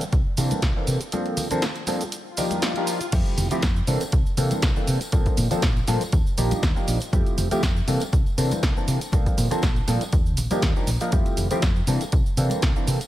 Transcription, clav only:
0.38 E3 A#3 C4 D4 A4
0.76 E3 A#3 C4 D4 A4
1.12 F3 A#3 C4 D4 A4
1.51 F3 A#3 C4 D4 A4
1.87 F3 A#3 C4 D4 A4
2.38 F3 A#3 D4 D#4 G4
2.76 F3 A#3 D4 D#4 G4
3.12 F3 A3 C4 E4 G4
3.51 F3 A3 C4 E4 G4
3.88 E3 A#3 C4 D4 A4
4.38 E3 A#3 C4 D4 A4
4.76 E3 A#3 C4 D4 A4
5.12 F3 A#3 C4 D4 A4
5.51 F3 A#3 C4 D4 A4
5.88 F3 A#3 C4 D4 A4
6.38 F3 A#3 D4 D#4 G4
6.76 F3 A#3 D4 D#4 G4
7.13 F3 A3 C4 E4 G4
7.51 F3 A3 C4 E4 G4
7.88 E3 A#3 C4 D4 A4
8.38 E3 A#3 C4 D4 A4
8.77 E3 A#3 C4 D4 A4
9.13 F3 A#3 C4 D4 A4
9.51 F3 A#3 C4 D4 A4
9.87 F3 A#3 C4 D4 A4
10.51 F3 A#3 D4 D#4 G4
10.76 F3 A#3 D4 D#4 G4
11.01 F3 A#3 D4 D#4 A#4
11.12 F3 A3 C4 G4
11.51 F3 A3 C4 E4 G4
11.88 E3 A#3 C4 D4 A4
12.38 E3 A#3 C4 D4 A4
12.76 E3 A#3 C4 D4 A4

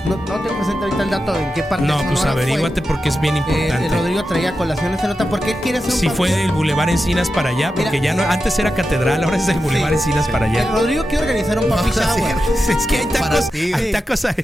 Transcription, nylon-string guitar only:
0.05 G3 A#3 D4 G4
0.27 G3 A#3 D4 G4
0.48 D3 A3 C4 F#4
0.71 A3 C4 F#4
0.92 D3 A3 C4 F#4
1.35 muted nylon-string guitar stroke
1.77 D3 A3 C4 F#4
1.98 A3 C4 F#4
2.20 D3 G3 A#3 D4 G4
2.42 G3 A#3 D4 G4
2.63 G3 A#3 D4 G4
3.06 muted nylon-string guitar stroke
3.48 G3 A#3 D4 G4
3.70 G3 A#3 D4 G4
3.91 D3 A3 C4 F#4
4.13 A3 C4 F#4
4.34 D3 A3 C4 F#4
4.78 muted nylon-string guitar stroke
5.19 D3 A3 C4 F#4
5.40 A3 C4 F#4
5.62 D3 G3 A#3 D4 G4
5.84 G3 A#3 D4 G4
6.05 G3 A#3 D4 G4
6.49 muted nylon-string guitar stroke
6.91 G3 A#3 D4 G4
7.13 G3 A#3 D4 G4
7.34 D3 A3 C4 F#4
7.56 A3 C4 F#4
7.76 D3 A3 C4 F#4
8.20 muted nylon-string guitar stroke
8.62 D3 A3 C4 F#4
8.84 A3 C4 F#4
9.05 D3 G3 A#3 D4 G4
9.26 G3 A#3 D4 G4
9.48 G3 A#3 D4 G4
9.91 muted nylon-string guitar stroke
10.34 G3 A#3 D4 G4
10.54 G3 A#3 D4 G4
10.77 D3 A3 C4 F#4
10.97 A3 C4 F#4
11.19 D3 A3 C4 F#4
11.61 muted nylon-string guitar stroke
12.03 D3 A3 C4 F#4
12.25 A3 C4 F#4
12.47 D3 G3 A#3 D4 G4
12.67 G3 A#3 D4 G4
12.88 G3 A#3 D4 G4
13.32 muted nylon-string guitar stroke

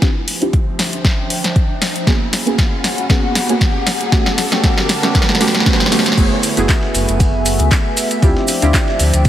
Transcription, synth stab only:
0.02 C4 D4 E4 F4 G4
0.41 C4 D4 E4 F4 G4
2.07 A#3 B3 C#4 F#4 G#4
2.46 A#3 B3 C#4 F#4 G#4
3.09 A#3 B3 C#4 F#4 G#4
3.48 A#3 B3 C#4 F#4 G#4
4.12 A3 B3 C#4 F#4 G4
4.51 A3 B3 C#4 F#4 G4
4.63 A3 B3 C#4 F#4 G4
5.02 A3 B3 C#4 F#4 G4
5.14 A3 B3 C#4 F#4 G4
5.40 A3 B3 C#4 F#4 G4
5.66 A3 B3 C#4 F#4 G4
5.91 A3 B3 C#4 F#4 G4
6.17 A3 B3 E4 F#4 G#4
6.56 A3 B3 E4 F#4 G#4
8.22 C4 D4 E4 F4 G4
8.61 C4 D4 E4 F4 G4

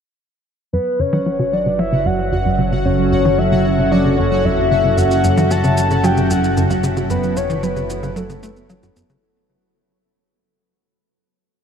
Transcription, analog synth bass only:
0.73 F#2
0.99 F#2
1.13 E3
1.26 F#3
1.39 C#3
1.66 C#3
1.79 F#3
1.92 C#3
2.05 F#2
2.32 F#2
2.45 F#2
2.58 C#3
2.72 C#3
2.85 F#2
3.12 F#2
3.25 E3
3.38 F#3
3.52 C#3
3.78 C#3
3.91 F#3
4.05 C#3
4.18 F#2
4.45 F#2
4.58 F#2
4.71 C#3
4.84 C#3
4.97 F#2
5.24 F#2
5.37 E3
5.51 F#3
5.64 C#3
5.91 C#3
6.04 F#3
6.17 C#3
6.30 F#2
6.57 F#2
6.70 F#2
6.83 C#3
6.96 C#3
7.10 F#2
7.36 F#2
7.50 E3
7.63 F#3
7.76 C#3
8.03 C#3
8.16 F#3
8.29 C#3
8.43 A3
8.70 F#3
8.83 F#2
8.96 F#2
9.10 C#3

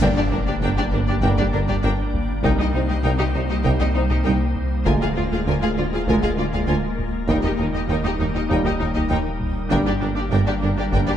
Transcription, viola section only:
0.03 D4
0.17 D4
0.32 D4
0.47 D4
0.64 D4
0.78 D4
0.94 D4
1.08 D4
1.23 D4
1.38 D4
1.53 D4
1.68 D4
1.83 D4
2.44 D#4
2.58 D#4
2.74 D#4
2.87 D#4
3.03 D#4
3.18 D#4
3.34 D#4
3.48 D#4
3.64 D#4
3.79 D#4
3.94 D#4
4.10 D#4
4.25 D#4
4.85 F4
5.01 F4
5.15 F4
5.31 F4
5.46 F4
5.61 F4
5.77 F4
5.93 F4
6.07 F4
6.22 F4
6.38 F4
6.52 F4
6.67 F4
7.30 D#4
7.45 D#4
7.59 D#4
7.74 D#4
7.89 D#4
8.04 D#4
8.20 D#4
8.34 D#4
8.49 D#4
8.65 D#4
8.79 D#4
8.95 D#4
9.10 D#4
9.70 D4
9.86 D4
10.01 D4
10.15 D4
10.30 D4
10.46 D4
10.62 D4
10.77 D4
10.91 D4
11.07 D4

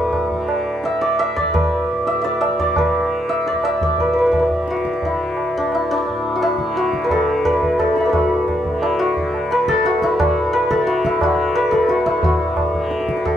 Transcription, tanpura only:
Already playing: D2 A2 D3
0.33 D3
0.86 D3
1.39 D2
1.92 A2
2.47 D3
2.98 D3
3.52 D2
3.99 A2
4.52 D3
5.03 D3
5.57 D2
6.09 A2
6.60 D3
7.12 D3
7.63 D2
8.16 A2
8.69 D3
9.18 D3
9.71 D2
10.22 A2
10.74 D3
11.26 D3
11.78 D2
12.23 A2
12.74 D3
13.27 D3

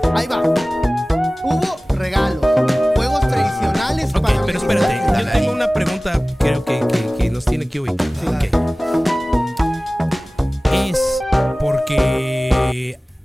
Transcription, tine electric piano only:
Already playing: A4 F#5
0.03 B3 E4 G#4 D#5
0.30 B3 E4 G#4 D#5
2.16 A#3 D#4 G4 C5
2.42 A#3 D#4 G4 C5
4.28 A#3 G4 G#4 C5
4.55 A#3 G4 G#4 C5
6.40 B3 D#4 A4 C#5
6.67 B3 D#4 A4 C#5
8.53 B3 E4 G#4 D#5
8.79 B3 E4 G#4 D#5
10.65 C4 G4 A#4 D#5
11.32 C4 G4 A#4 D#5
11.98 C4 G4 A#4 D#5
12.50 C4 G4 A#4 D#5

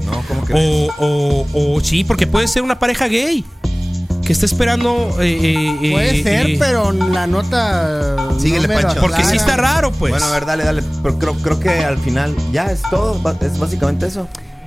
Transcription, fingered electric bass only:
Already playing: D#2
0.30 D#2
0.72 D#2
1.30 D#2
1.76 D#2
2.18 D#2
3.64 F2
4.10 F2
4.51 F2
4.97 F2
5.39 F2
5.96 F2
6.42 F2
6.84 F2
7.30 F2
7.71 F2
8.30 D#2
8.75 D#2
9.17 D#2
9.63 D#2
10.05 D#2
10.63 D#2
11.08 D#2
11.50 D#2
11.96 D#2
12.37 D#2
12.95 F2
13.41 F2
13.83 F2

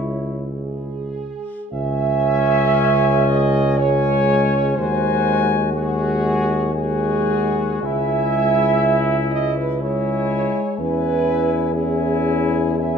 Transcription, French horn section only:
Already playing: E4
0.52 G#4
1.73 E5
3.29 D#5
3.79 C#5
4.76 C5
5.73 G#4
6.73 G#4
7.83 E5
9.31 D#5
9.57 B4
9.82 C#5
10.80 B4
11.74 G#4
12.79 E5

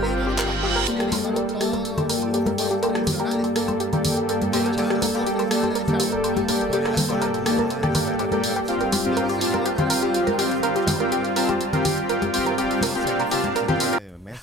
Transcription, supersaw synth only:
Already playing: C4 F4 G4 F5 G5
0.88 A#3 G4 A4 D5 G5
1.25 A#3 G4 A4 D5 G5
1.61 A#3 G4 A4 D5 A5
1.98 A#3 G4 A4 D5 G5
2.34 A#3 G4 A4 D5 G5
2.58 A#3 G4 A4 D5 G5
2.83 A#3 G4 A4 D5 G5
3.20 A#3 G4 A4 D5 G5
3.56 A#3 G4 A4 D5 A5
3.93 A#3 G4 A4 D5 G5
4.29 A#3 G4 A4 D5 G5
4.53 A#3 G4 A4 D5 G5
4.78 A#3 G4 A4 D5 G5
5.15 A#3 G4 A4 D5 G5
5.51 A#3 G4 A4 D5 A5
5.88 A#3 G4 A4 D5 G5
6.24 A#3 G4 A4 D5 G5
6.48 A#3 G4 A4 D5 G5
6.73 A#3 G4 A4 D5 G5
7.10 A#3 G4 A4 D5 G5
7.46 A#3 G4 A4 D5 A5
7.83 A#3 G4 A4 D5 G5
7.95 A#3 G4 A4 D5 G5
8.32 A#3 G4 A4 D5 G5
8.68 C4 F4 G4 F5 G5
9.05 C4 F4 G4 F5 G5
9.41 C4 F4 G4 F5 A5
9.78 C4 F4 G4 F5 G5
10.14 C4 F4 G4 F5 G5
10.39 C4 F4 G4 F5 G5
10.63 C4 F4 G4 F5 G5
11.00 C4 F4 G4 F5 G5
11.36 C4 F4 G4 F5 A5
11.73 C4 F4 G4 F5 G5
12.09 C4 F4 G4 F5 G5
12.34 C4 F4 G4 F5 G5
12.58 C4 F4 G4 F5 G5
12.95 C4 F4 G4 F5 G5
13.31 C4 F4 G4 F5 A5
13.68 C4 F4 G4 F5 G5

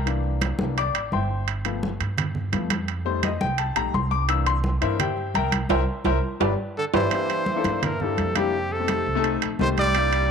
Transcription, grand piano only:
0.06 E3 A#3 D4
0.59 E3 A#3 D4
0.78 D5 D6
1.13 C5 E5 G5 C6
1.65 F3 A3 B3
2.53 F3 A3 B3
3.05 G3 A3 D#4 C5
3.24 D#5
3.41 G5
3.58 A5
3.76 G3 A3 D#4 A#5
3.94 C6
4.11 D6
4.29 E3 A#3 D4 E6
4.47 C6
4.81 E3 A#3 D4 E4 A#4 C5 E5
5.00 G4 C5 E5 G5
5.35 A#4 E5 G5 A#5
5.70 A#4 C5 E5
6.06 A#4 C5 E5
6.40 G4 B4 D5
6.94 G4 B4 D5
7.11 A#3 D4 E4 G4
7.55 A#3 D4 E4 A4
8.01 A#3 D4 E4 G4
8.35 A#3 D4 E4 G4
8.80 A3 C4 D#4 G4
9.15 A3 C4 D#4 A4
9.59 A3 C4 D#4 G4
9.94 A#3 D4 E4 G4

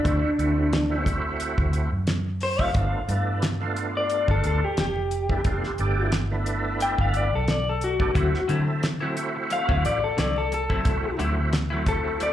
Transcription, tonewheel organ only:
0.04 A3 C4 E4 F#4
0.38 A3 C4 E4 F#4
0.90 A3 C4 E4 F#4
2.59 A3 C4 E4 F#4
2.75 A3 B3 D4 F4
3.08 E3 A3 B3 D4
3.60 A3 B3 D4 F4
5.29 A3 B3 D4 E4
5.46 A3 B3 D4 F4
5.79 A3 B3 D4 G4
6.31 A3 B3 D4 E4
7.99 A3 B3 D4 G4
8.14 A3 C4 E4 F#4
8.47 A3 C4 E4 A4
9.00 A3 C4 E4 F#4
10.69 A3 C4 E4 A4
10.84 A3 C4 E4 F#4
11.17 A3 C4 E4 F#4
11.70 A3 C4 E4 F#4

